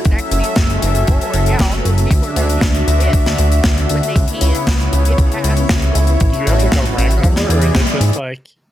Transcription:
<<
  \new Staff \with { instrumentName = "Analog synth pad" } { \time 4/4 \key fis \minor \tempo 4 = 117 << { e''1 | e''1 | cis''1~ | cis''2 d''2 | } \\ { <fis cis' a'>1 | <d d' fis'>1 | <cis b e'>1 | <a fis'>2 <e gis'>2 | } >> }
  \new Staff \with { instrumentName = "Analog synth bass" } { \clef bass \time 4/4 \key fis \minor fis,,8 fis,,8 fis,,8 fis,,8 fis,,8 fis,,8 fis,,8 fis,,8 | d,8 d,8 d,8 d,8 d,8 d,8 d,8 d,8 | cis,8 cis,8 cis,8 cis,8 cis,8 cis,8 cis,8 cis,8 | a,,8 a,,8 a,,8 a,,8 e,8 e,8 gis,8 gis,8 | }
  \new DrumStaff \with { instrumentName = "Drums" } \drummode { \time 4/4 <hh bd>16 hh16 hh16 hh16 <hh bd sn>16 hh16 hh16 hh16 <hh bd>16 hh16 hh16 hh16 <hh bd sn>16 hh16 hh16 hh16 | <hh bd>16 hh16 hh16 hh16 <hh bd sn>16 hh16 hh16 hh16 <hh bd>16 <hh sn>16 hh16 hh16 <hh bd sn>16 hh16 hh16 hh16 | <hh bd>16 hh16 hh16 hh16 <hh bd sn>16 hh16 hh16 hh16 <hh bd>16 hh16 hh16 hh16 <hh bd sn>16 hh16 hh16 hh16 | <hh bd>16 hh16 hh16 hh16 <hh bd sn>16 hh16 hh16 hh16 <hh bd>16 <hh sn>16 hh16 hh16 <hh bd sn>16 hh16 hh16 hh16 | }
>>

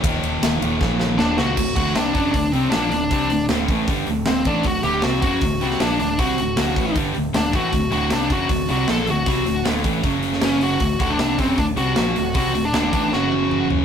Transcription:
<<
  \new Staff \with { instrumentName = "String section" } { \time 4/4 \tempo 4 = 156 << { r1 | r1 | r1 | r1 |
r1 | <d'' a''>1~ | <d'' a''>2 <cis'' cis'''>2 | <d'' a''>1~ |
<d'' a''>2 <cis'' cis'''>2 | } \\ { r1 | r1 | r1 | r1 |
r1 | fis'1~ | fis'1 | fis'1~ |
fis'1 | } >> }
  \new Staff \with { instrumentName = "Lead electric guitar" } { \time 4/4 r2. d'8 fis'8~ | fis'8 fis'8 d'8 d'8 d'8 c'8 d'8 d'8~ | d'4 r2 c'8 d'8 | fis'8 g'8 fis'8 fis'4. d'8 d'8 |
fis'2 r4 d'8 fis'8~ | fis'8 fis'8 d'8 fis'4 fis'8 a'8 fis'8~ | fis'4 r2 cis'8 fis'8~ | fis'8 fis'16 d'8. c'8 d'8 fis'4. |
fis'8. d'8. d'8 fis'4. r8 | }
  \new Staff \with { instrumentName = "Distorted electric guitar" } { \clef bass \time 4/4 <ees, bes, ees>2.~ <ees, bes, ees>8 <ees, bes, ees>8 | <d, a,>8 <d, a, d>8 <c g c'>8 <fis, cis fis>8 <d, a,>8 <c g c'>8 <bes, f bes>8 <d, a,>8 | <c g c'>8 <d, a,>8 <d, a, d>8 <a, e a>8 <g, d g>8 <d, a,>8 <d, a,>8 <a, e a>8 | <d, a,>8 <d, a, d>8 <c g c'>8 <fis, cis fis>8 <d, a,>8 <c g c'>8 <bes, f bes>8 <d, a,>8 |
<c g c'>8 <d, a,>8 <d, a, d>8 <a, e a>8 <g, d g>8 <d, a,>8 <d, a,>8 <a, e a>8 | <d, a,>8 <d, a, d>8 <c g c'>8 <fis, cis fis>8 <d, a,>8 <c g c'>8 <bes, f bes>8 <d, a,>8 | <c g c'>8 <d, a,>8 <d, a, d>8 <a, e a>8 <fis, cis fis>2 | <d, a,>8 <d, a, d>8 <c g c'>8 <fis, cis fis>8 <d, a,>8 <c g c'>8 <bes, f bes>8 <d, a,>8 |
<c g c'>8 <d, a,>8 <d, a, d>8 <a, e a>8 <fis, cis fis>2 | }
  \new Staff \with { instrumentName = "Distorted electric guitar" } { \clef bass \time 4/4 <ees, bes, ees>4. <ees, bes, ees>4. <ees, bes, ees>4 | <d, a,>8 <d, a, d>8 <c g c'>8 <fis, cis fis>8 <d, a,>8 <c g c'>8 <bes, f bes>8 <d, a,>8 | <c g c'>8 <d, a,>8 <d, a, d>8 <a, e a>8 <g, d g>8 <d, a,>8 <d, a,>8 <a, e a>8 | <d, a,>8 <d, a, d>8 <c g c'>8 <fis, cis fis>8 <d, a,>8 <c g c'>8 <bes, f bes>8 <d, a,>8 |
<c g c'>8 <d, a,>8 <d, a, d>8 <a, e a>8 <g, d g>8 <d, a,>8 <d, a,>8 <a, e a>8 | <d, a,>8 <d, a, d>8 <c g c'>8 <fis, cis fis>8 <d, a,>8 <c g c'>8 <bes, f bes>8 <d, a,>8 | <c g c'>8 <d, a,>8 <d, a, d>8 <a, e a>8 <fis, cis fis>2 | <d, a,>8 <d, a, d>8 <c g c'>8 <fis, cis fis>8 <d, a,>8 <c g c'>8 <bes, f bes>8 <d, a,>8 |
<c g c'>8 <d, a,>8 <d, a, d>8 <a, e a>8 <fis, cis fis>2 | }
  \new Staff \with { instrumentName = "Fingered electric bass" } { \clef bass \time 4/4 ees,,8 ees,,8 ees,,8 ees,,8 bes,,4 ees,,8 cis,8 | d,,8 d,,8 c,8 fis,,8 d,,8 c,8 bes,,8 d,,8 | c,8 d,,8 d,,8 a,,8 g,,8 d,,8 d,,8 a,,8 | d,,8 d,,8 c,8 fis,,8 d,,8 c,8 bes,,8 d,,8 |
c,8 d,,8 d,,8 a,,8 g,,8 d,,8 d,,8 a,,8 | d,,8 d,,8 c,8 fis,,8 d,,8 c,8 bes,,8 d,,8 | c,8 d,,8 d,,8 a,,8 fis,,2 | d,,8 d,,8 c,8 fis,,8 d,,8 c,8 bes,,8 d,,8 |
c,8 d,,8 d,,8 a,,8 fis,,2 | }
  \new DrumStaff \with { instrumentName = "Drums" } \drummode { \time 4/4 <bd cymr>8 cymr8 <cymr sn>8 cymr8 <bd sn>8 sn8 sn8 sn8 | <cymc bd>8 <hho bd>8 <hho sn>8 <hho bd>8 <hho bd>8 hho8 <hho sn>8 hho8 | <hho bd>8 hho8 <hho sn>8 <hho bd>8 <hho bd>8 hho8 <hho sn>8 <hho bd>8 | <hho bd>8 hho8 <hho sn>8 <hho bd>8 <hho bd>8 hho16 sn16 <hho sn>8 hho8 |
<hho bd>8 hho8 <hho sn>8 <hho bd>8 <hho bd>8 hho8 <hho sn>8 <hho bd>8 | <hho bd>8 hho8 <hho sn>8 <hho bd>8 <hho bd>8 hho8 <hho sn>8 hho8 | <hho bd>8 hho8 <hho sn>8 <hho bd>8 <hho bd>8 hho16 sn16 <hho sn>8 hho8 | <hho bd>8 <hho bd>8 <hho sn>8 <hho bd>8 <hho bd>8 hho8 <hho sn>8 hho8 |
<hho bd>8 hho8 <hho sn>8 <hho bd>8 sn8 tommh8 toml8 tomfh8 | }
>>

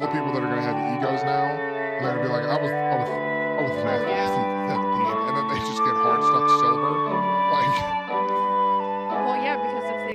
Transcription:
<<
  \new Staff \with { instrumentName = "Flute" } { \time 6/8 \key d \major \tempo 4. = 59 a''4 g''8 fis''4 e''8 | d''8. e''16 fis''8 e''4 d''8 | g''4 b''8 cis'''4 d'''8~ | d'''4 cis'''8 b''4 a''8 |
b''4 a''8 gis''4 e''8 | }
  \new Staff \with { instrumentName = "Violin" } { \time 6/8 \key d \major fis'4. a'4. | b'2.~ | b'4. a'4.~ | a'4. d''4. |
b'4. b'4. | }
  \new Staff \with { instrumentName = "Harpsichord" } { \time 6/8 \key d \major <d' a'>4. <e' a'>4. | <fis' a'>2. | <b e' b'>4. <a e' e''>4. | <a fis' d''>4. <a d' d''>4. |
<b d' d''>4. <b e' d''>4. | }
  \new Staff \with { instrumentName = "Harpsichord" } { \clef bass \time 6/8 \key d \major d4. cis4. | d4. d,4. | g,4. a,4. | d4. fis,4. |
g,4. gis,4. | }
  \new Staff \with { instrumentName = "Cello" } { \clef bass \time 6/8 \key d \major d4. cis4. | d4. d,4. | g,4. a,4. | d4. fis,4. |
g,4. gis,4. | }
>>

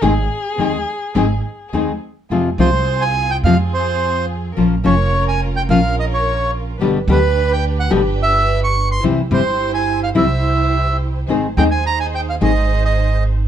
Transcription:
<<
  \new Staff \with { instrumentName = "Bandoneon" } { \time 4/4 \key aes \major \tempo 4 = 107 r1 | \key f \minor r8 c''8. aes''8 g''16 f''8 c''4 r8 | r8 des''8. aes''8 g''16 f''8 ees''16 des''8. r8 | r8 b'8. g''8 ges''8 r16 e''8. des'''8 c'''16~ |
c'''16 r16 c''8. aes''8 f''16 e''4. r8 | r8 g''16 aes''16 bes''16 aes''16 g''16 f''16 ees''8. ees''8. r8 | }
  \new Staff \with { instrumentName = "Violin" } { \time 4/4 \key aes \major aes'2. r4 | \key f \minor r1 | r1 | r1 |
r1 | r1 | }
  \new Staff \with { instrumentName = "String section" } { \time 4/4 \key aes \major <c' ees' aes'>8 r8 <c' ees' aes'>8 r8 <c' ees' aes'>8 r8 <c' ees' aes'>8 r8 | \key f \minor <c' f' aes'>8 <c' f' aes'>4. <c' f' aes'>2 | <des' f' bes'>8 <des' f' bes'>4. <des' f' bes'>2 | <d' g' b'>8 <d' g' b'>4. <d' g' b'>2 |
<e' g' c''>8 <e' g' c''>4. <e' g' c''>2 | <ees' aes' c''>8 <ees' aes' c''>4. <ees' aes' c''>2 | }
  \new Staff \with { instrumentName = "Nylon-string guitar" } { \time 4/4 \key aes \major <ees aes c' ees' aes'>8 r8 <ees aes c' ees' aes'>8 r8 <ees aes c' ees' aes'>8 r8 <ees aes c' ees' aes'>8 r8 | \key f \minor <c f aes c' f'>8 <c f aes c' f'>8 r4 <c f aes c' f'>8 r4. | <f bes des' f'>8 <f bes des' f'>8 r4 <f bes des' f'>8 r4. | <b, d g b g'>8 <b, d g b g'>8 r4 <b, d g b g'>8 r4. |
<c e g c' e'>8 <c e g c' e'>8 r4 <c e g c' e'>8 r4. | <ees aes c' ees' aes'>8 <ees aes c' ees' aes'>8 r4 <ees aes c' ees' aes'>8 r4. | }
  \new Staff \with { instrumentName = "Upright bass" } { \clef bass \time 4/4 \key aes \major aes,,8 r8 ees,8 r8 aes,,8 r8 ees,8 r8 | \key f \minor f,8 c,4. f,2 | bes,,8 f,,4. bes,,2 | g,,8 d,4. g,,2 |
c,8 g,,4. c,2 | aes,,8 ees,4. aes,,2 | }
>>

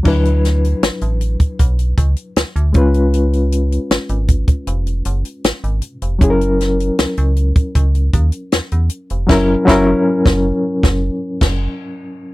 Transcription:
<<
  \new Staff \with { instrumentName = "Reed electric piano" } { \time 4/4 \key fis \mixolydian \tempo 4 = 78 <fis d' e' b'>2.~ <fis d' e' b'>8 <gis cis' eis' b'>8~ | <gis cis' eis' b'>2.~ <gis cis' eis' b'>8 r8 | <fis cis' e' gis' ais'>1 | <fis cis' e' ais'>8 <fis cis' e' ais'>8 r2. | }
  \new Staff \with { instrumentName = "FM bass" } { \clef bass \time 4/4 \key fis \mixolydian d,4 a,,16 a,,8 r16 b,,8 cis,16 r16 d,16 d,16 cis,8~ | cis,4 gis,,16 gis,,8 r16 eis,,8 fis,,16 r16 gis,,16 gis,,16 r16 eis,,16 | fis,,4 cis,16 cis,8 r16 cis,8 dis,16 r16 e,16 e,16 r16 eis,,16 | fis,,8 fis,,8 r16 fis,,8 r16 fis,,8 r16 fis,,8 r8. | }
  \new DrumStaff \with { instrumentName = "Drums" } \drummode { \time 4/4 <cymc bd>16 hh16 <hh sn>16 hh16 <hh sn>16 hh16 hh16 <hh bd>16 <hh bd>16 hh16 <hh bd>16 hh16 <hh sn>16 hh16 <hh bd>16 hh16 | hh16 hh16 hh16 hh16 <hh sn>16 hh16 <hh bd>16 <hh bd>16 hh16 hh16 hh16 hh16 <hh sn>16 hh16 hh16 hh16 | <hh bd>16 hh16 <hh sn>16 hh16 <hh sn>16 hh16 hh16 <hh bd>16 <hh bd>16 hh16 <hh bd>16 hh16 <hh sn>16 hh16 hh16 hh16 | <cymc bd sn>8 <bd sn>8 r16 <bd sn>8. <bd sn>8. <cymc bd sn>16 r4 | }
>>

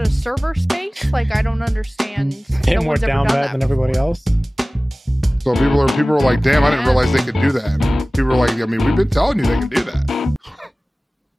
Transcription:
<<
  \new Staff \with { instrumentName = "Clean electric guitar" } { \time 4/4 \key ces \lydian \tempo 4 = 93 r1 | r1 | r8 <a des' fes' a'>16 r16 <a des' fes' a'>16 r16 <a des' fes' ces''>16 r16 <a des' fes' a'>16 r8 <a des' fes' a'>16 r16 <a des' fes' a'>16 r8 | <ces' ees' f' bes'>16 r8 <ces' ees' f' bes'>16 r8 <ces' ees' f' bes'>16 r8. <ces' ees' f' bes'>16 r8. <ces' ees' f' bes'>16 r16 | }
  \new Staff \with { instrumentName = "Fingered electric bass" } { \clef bass \time 4/4 \key ces \lydian des,16 r8 f,16 r8 des,8 des,8 r8. des16 r16 c,16 | ces,16 r8 a,,16 r8 aes,,8 r8 a,,16 r8 ces,16 r16 c,16 | ces,16 r8 des,16 r8 a,,8 a,,16 r16 ges,16 fes,16 ces16 ges,16 r16 d,16 | des,16 r8 ces,16 r8 aes,,8 r8 ces,16 r8 des,16 r16 d,16 | }
  \new DrumStaff \with { instrumentName = "Drums" } \drummode { \time 4/4 <hh bd>16 hh16 <hh bd>8 <hc hh sn>8 hh8 <hh bd>8 <hh bd>16 hh16 <hc hh sn>8 hho8 | <hh bd>16 hh16 <hh bd>8 <hc hh sn>8 hh8 <hh bd>8 <hh bd>16 hh16 <hc hh sn>8 hho8 | <hh bd>16 hh16 <hh bd>8 <hc hh sn>8 hh8 <hh bd>8 <hh bd>16 hh16 <hc hh sn>8 hho8 | <hh bd>16 hh16 <hh bd>8 <hc hh sn>8 hh8 <hh bd>8 <hh bd>16 hh16 <hc hh sn>8 hho8 | }
>>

